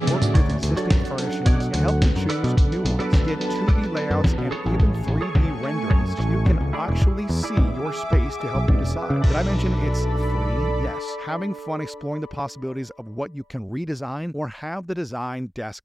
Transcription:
Already playing: E3 B3 D4 G#4 E5 D6
0.06 D5, muted clean electric guitar stroke, open hi-hat, mid tom
0.21 D3 A3 C#4 F#4, closed hi-hat, mid tom, tambourine
0.34 D2 F#4 C#5 D5 F#5, kick, closed hi-hat
0.50 closed hi-hat
0.63 D2, open hi-hat
0.77 F#3 D4 F#4 A4 C#5 D5, closed hi-hat
0.90 F#2, kick, snare, closed hi-hat
1.05 closed hi-hat
1.18 F#3 C#4 D4 A4, open hi-hat
1.33 closed hi-hat
1.45 B2 F#3 D4 F#4 A4 C#5 D5, kick, closed hi-hat
1.60 closed hi-hat
1.73 D2, muted clean electric guitar stroke, open hi-hat
1.88 muted clean electric guitar stroke, closed hi-hat
2.02 kick, snare, closed hi-hat
2.16 F#2, closed hi-hat
2.29 A4 B4 D5 A5, open hi-hat
2.44 B2 F#3 B3 D4 A4, closed hi-hat
2.57 kick, closed hi-hat
2.72 closed hi-hat
2.85 B1, open hi-hat
2.99 F#3 B3 D4 A4 B4 D5, closed hi-hat
3.13 D2, kick, snare, closed hi-hat
3.28 closed hi-hat
3.40 F#3 B3 D4 A4, open hi-hat
3.56 closed hi-hat
3.67 F#3 B3 D4 A4 B4 D5, kick, closed hi-hat
3.83 closed hi-hat
3.95 muted clean electric guitar stroke, open hi-hat
4.10 F#2, muted clean electric guitar stroke, closed hi-hat
4.24 E2, kick, snare, closed hi-hat
4.38 B2, closed hi-hat
4.51 A3 G#4 A4 C#5 G#5 C#6, muted picked electric bass stroke, open hi-hat
4.66 A1 E3 A3 C#4 G#5, closed hi-hat
4.80 A1, kick, closed hi-hat
4.94 closed hi-hat
5.07 A1, open hi-hat
5.21 G#4 A4 C#5, closed hi-hat
5.35 C#2, kick, snare, closed hi-hat
5.50 closed hi-hat
5.63 open hi-hat
5.77 closed hi-hat
5.90 F#2 G#4 A4 C#5, kick, closed hi-hat
6.05 closed hi-hat
6.18 A1, muted clean electric guitar stroke, open hi-hat
6.32 muted clean electric guitar stroke, closed hi-hat
6.46 kick, snare, closed hi-hat
6.60 C#2, closed hi-hat
6.73 E4 G#4 D5 E5 D6, open hi-hat
6.88 E1, closed hi-hat
7.02 kick, closed hi-hat
7.16 closed hi-hat
7.29 E2, open hi-hat
7.43 E4 G#4 D5, muted picked electric bass stroke, closed hi-hat
7.57 G#2, kick, snare
7.85 G#5, open hi-hat
7.99 closed hi-hat
8.12 E4 G#4 E5 F#5, kick, closed hi-hat
8.27 closed hi-hat
8.40 E5, muted clean electric guitar stroke, open hi-hat
8.55 B1, muted clean electric guitar stroke, closed hi-hat
8.68 G#2 D5, kick, snare
8.82 E1
8.96 B4, muted clean electric guitar stroke, muted picked electric bass stroke, open hi-hat
9.10 C#3
9.21 B1 D4 A4 D5 B5, kick, crash
9.27 B4

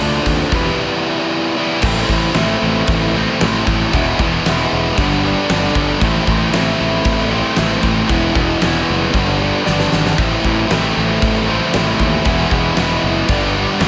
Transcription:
Already playing: D3 F3 A3 D4
0.01 D2, open hi-hat
0.26 D#2, kick, open hi-hat
0.52 E1 E3 G3 B3 E4, kick, open hi-hat
1.57 E3 G3 B3 E4
1.82 A1 A2 E3 A3 C4 E4, kick, crash
2.09 A1 A3 C4 E4, kick
2.34 A1 E3 A3 C4, snare, crash
2.39 E4
2.62 A1
2.87 A1, kick, crash
3.14 A3 C4 E4
3.41 A1 A2 E3 A3 C4 E4, snare, crash
3.66 A1 A3 C4 E4, kick, snare
3.93 E1 E3 G#3 B3 E4, kick, crash
4.19 E1 B3 E4, kick
4.23 G#3
4.46 E1 E3 G#3 B3 E4, snare, crash
4.72 E1
4.98 G1 G2 D3 G3 B3 D4, kick, crash
5.23 G3 B3 D4
5.49 G1 G2 D3 G3 B3 D4, snare, crash
5.75 G1 G3 B3 D4, kick
6.01 A1 A2 E3 A3 C4 E4, kick, crash
6.27 A1 A3 C4 E4, kick
6.53 A1 E3 A3 C4 E4, snare, crash
6.81 A1
7.05 A1, kick, crash
7.30 A3 C4 E4
7.56 A1 A2 E3 A3 C4 E4, snare, crash
7.83 A1 A3 C4 E4, kick, snare
8.09 E1 E3 G#3 B3 E4, kick, crash
8.35 E1 G#3 B3 E4, kick
8.61 E1 E3 G#3 B3 E4, snare, crash
8.90 F#1
9.13 G1 G2 D3 G3 B3 D4, kick, crash
9.40 G3 B3 D4
9.65 G1 G2 D3 G3 B3 D4, snare
9.80 snare
9.92 G#1 G3 B3 D4, snare
10.06 snare
10.17 A1 A2 E3 A3 C4 E4, kick, crash
10.44 A1 A3 C4 E4, kick
10.69 A1 E3 A3 C4 E4, snare, crash
10.97 A1
11.22 A1, kick, crash
11.48 A3 C4 E4
11.73 A1 A2 E3 A3 C4 E4, snare, crash
11.99 D#2 A3 C4 E4, kick
12.24 E1 E3 G#3 B3 E4, kick, crash
12.51 E1 G#3 B3 E4, kick
12.77 E1 E3 G#3 B3 E4, snare, crash
13.03 F#1
13.28 G1 G2 D3 G3 B3 D4, kick, crash
13.56 G3 B3 D4
13.80 G1 G2 D3 G3 B3 D4, snare, crash

